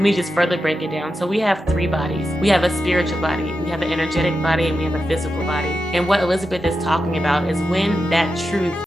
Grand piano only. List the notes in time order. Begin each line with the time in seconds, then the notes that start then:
Already playing: G#1 G#2 F#3 C4 G#4
0.41 F#3 C4 D#4
0.84 G#5
1.67 D#2 D#3 F#3 D#4 C#5
2.92 F#3 D#4 G#4
4.16 D#2 D#3 F#3 C#4 G#4
5.40 F#3 C#4 G#4
6.64 F1 F2 F3 D#4 G#4
7.88 F3 D#4 A#4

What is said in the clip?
me just further break it down. So we have three bodies. We have a spiritual body, we have an energetic body, and we have a physical body. And what Elizabeth is talking about is when that truth